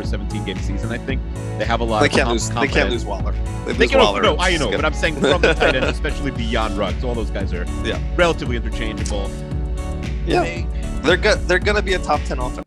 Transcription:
<<
  \new Staff \with { instrumentName = "Violin section" } { \time 4/4 \key d \lydian \tempo 4 = 114 << { <a' fis''>1~ | <a' fis''>1~ | <a' fis''>1~ | <a' fis''>1~ |
<a' fis''>1~ | <a' fis''>1 | } \\ { <e' cis''>1~ | <e' cis''>2.~ <e' cis''>8 cis''8~ | cis''1~ | cis''1~ |
cis''1~ | cis''1 | } >> }
  \new Staff \with { instrumentName = "Clean electric guitar" } { \time 4/4 \key d \lydian r8 <cis' fis' gis'>8 r16 <cis' fis' b'>16 r4 <cis' fis' b'>8 r8 <cis' fis' a'>8 | r8 <cis' fis' b'>8 r16 <cis' fis' a'>16 r4 <cis' fis' b'>8 r8 <d' fis' cis''>8~ | <d' fis' cis''>16 r16 <d' fis' gis'>8 r16 <d' fis' gis'>16 r4 <d' fis' cis''>8 r8 <d' fis' cis''>8 | r8 <d' fis' e''>8 r16 <d' fis' cis''>16 r4 <d' fis' cis''>8 r8 <d' fis' cis''>8 |
r8 <d' fis' cis''>8 r16 <d' fis' cis''>16 r4 <d' fis' cis''>8 r8 <d' fis' d''>8 | r8 <d' fis' e''>8 r16 <d' fis' cis''>16 r4 <d' fis' cis''>8 r8 <d' fis' cis''>8 | }
  \new Staff \with { instrumentName = "Analog synth pad" } { \time 4/4 \key d \lydian <e fis a cis' fis'>8 <e fis a cis' fis'>4.~ <e fis a cis' fis'>16 <e fis a cis' fis'>4.~ <e fis a cis' fis'>16~ | <e fis a cis' fis'>8 <e fis a cis' fis'>4.~ <e fis a cis' fis'>16 <e fis a cis' fis'>16 <e fis a cis' a'>16 r8 <e fis a cis' e'>16 <d fis a fis' cis''>8~ | <d fis a fis' cis''>8 <d fis a fis' cis''>4.~ <d fis a fis' cis''>16 <d fis a fis' cis''>4.~ <d fis a fis' cis''>16~ | <d fis a fis' cis''>8 <d fis a fis' cis''>4.~ <d fis a fis' cis''>16 <d fis a fis' cis''>4.~ <d fis a fis' cis''>16~ |
<d fis a fis' cis''>8 <d fis a fis' cis''>4.~ <d fis a fis' cis''>16 <d fis a fis'>4.~ <d fis a fis'>16~ | <d fis a fis'>8 <d fis a fis'>4.~ <d fis a fis'>16 <d fis a cis' fis'>16 <d fis a cis' a'>16 r8 <d fis a cis' e'>16 <e fis a cis' fis'>8 | }
  \new Staff \with { instrumentName = "Analog synth bass" } { \clef bass \time 4/4 \key d \lydian a,,16 r16 a,16 a,,16 a,,16 r16 a,16 r16 a,,16 r16 a,8 a,,16 r16 a,16 r16 | a,,16 r16 a,16 a,,16 a,,16 r16 a,16 r16 a,,8 a,16 a,,16 a,,16 r16 d,,16 r16 | d,16 r16 d,,16 d,16 d,16 r16 d,,16 r16 d,16 r16 d,,8 d,16 r16 d,,16 r16 | d,16 r16 d,,16 d,16 d,16 r16 d,,16 r16 d,16 r16 d,,8 d,16 r16 d,,16 r16 |
d,16 r16 d,,16 d,16 d,16 r16 d,,16 r16 d,16 r16 d,,8 d,16 r16 d,,16 r16 | d,16 r16 d,,16 d,16 d,16 r16 d,,16 r16 d,16 r16 d,,16 d,16 d,16 r16 d,,16 r16 | }
  \new DrumStaff \with { instrumentName = "Drums" } \drummode { \time 4/4 bd8 hho8 <hc bd>8 hho8 bd8 hho8 <hc bd>8 hho8 | bd8 hho8 <hc bd>8 <hho bd>8 bd16 hc16 hho8 <hc bd>8 hho8 | <hh bd>8 hho16 hh16 <hc hh bd>8 hho16 hh16 <hh bd>16 hh16 hho16 hh16 <hc hh bd>8 hho16 hh16 | <hh bd>8 hho16 hh16 <hc hh bd>8 <hho bd>16 hh16 <hh bd>16 <hc hh>16 hho16 hh16 <hc hh bd>8 hho16 hh16 |
<hh bd>8 hho16 hh16 <hc hh bd>8 hho16 hh16 <hh bd>16 hh16 hho16 hh16 <hc hh bd>8 hho16 hh16 | <hh bd>16 hh16 hho16 hh16 <hc hh bd>16 hh16 <hho bd>16 hh16 <hh bd>16 <hc hh>16 hho16 hh16 <hc hh bd>16 hh16 hho16 hh16 | }
>>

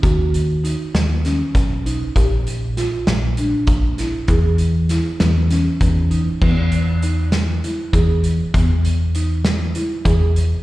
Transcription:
<<
  \new Staff \with { instrumentName = "Marimba" } { \time 7/8 \key e \lydian \tempo 4 = 99 fis'4 dis'4 cis'4 dis'8 | g'4 eis'4 d'4 e'8 | gis'4 e'4 cis'4 dis'8 | b4 dis'4 e'8 gis'4 |
b4 dis'4 e'8 gis'4 | }
  \new Staff \with { instrumentName = "Analog synth bass" } { \clef bass \time 7/8 \key e \lydian dis,4. dis,4 b,,4 | ais,,4. ais,,4 ais,,4 | e,4. e,4 e,4 | e,2~ e,8 e,4 |
e,2~ e,8 e,4 | }
  \new DrumStaff \with { instrumentName = "Drums" } \drummode { \time 7/8 <hh bd>8 hh8 hh8 <hh sn>8 <hh sn>8 <hh bd sn>8 hh8 | <hh bd>8 hh8 <hh sn>8 <hh sn>8 hh8 <hh bd>8 <hh sn>8 | <hh bd>8 hh8 <hh sn>8 <hh sn>8 <hh sn>8 <hh bd>8 hh8 | <cymc bd>8 hh8 hh8 <hh sn>8 hh8 <hh bd>8 hh8 |
<hh bd>8 hh8 hh8 <hh sn>8 hh8 <hh bd>8 hh8 | }
>>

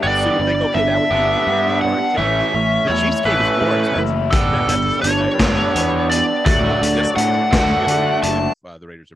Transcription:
<<
  \new Staff \with { instrumentName = "Lead electric guitar" } { \time 6/8 \key g \lydian \tempo 4. = 56 d''4 e''4. fis''8 | e''4 cis''8 b'4 r8 | a'4 cis''4. d''8 | d''4 fis''4. a''8 | }
  \new Staff \with { instrumentName = "Analog synth pad" } { \time 6/8 \key g \lydian << { r2. | r2. | a''2.~ | a''2. | } \\ { r2. | r2. | <g' b'>2. | <fis' d''>2. | } >> }
  \new Staff \with { instrumentName = "Overdriven electric guitar" } { \time 6/8 \key g \lydian g8 g8 d'8 a'8 b8 d'8 | cis'8 cis'8 e'8 a'8 cis'8 e'8 | g8 g8 d'8 a'8 b8 d'8 | fis8 fis8 d'8 a'8 a8 d'8 | }
  \new Staff \with { instrumentName = "Overdriven electric guitar" } { \time 6/8 \key g \lydian <b d' g'>8 <b d'>8 <b d'>8 <b d' g'>4 <b d'>8 | <e a cis'>8 <e a>8 <e a>8 <e a cis'>4 <e a>8 | <b d' g'>8 <b d'>8 <b d'>8 <b d' g'>4 <b d'>8 | <a d' fis'>8 <a d'>8 <a d'>8 <a d' fis'>4 <a d'>8 | }
  \new Staff \with { instrumentName = "Picked electric bass" } { \clef bass \time 6/8 \key g \lydian g,,8 g,,8 g,,8 g,,8 g,4 | a,,8 a,,8 e,8 a,,8 a,8 fis,,8 | g,,8 g,,8 g,,8 g,,8 e,4 | d,8 d,8 a,8 d,8 d8 fis,,8 | }
  \new DrumStaff \with { instrumentName = "Drums" } \drummode { \time 6/8 r4. r4. | r4. r4. | <hh bd>8 hh8 hh8 <hh bd sn>8 hh8 hh8 | <hh bd>8 hh8 hh8 <hh bd sn>8 hh8 hh8 | }
>>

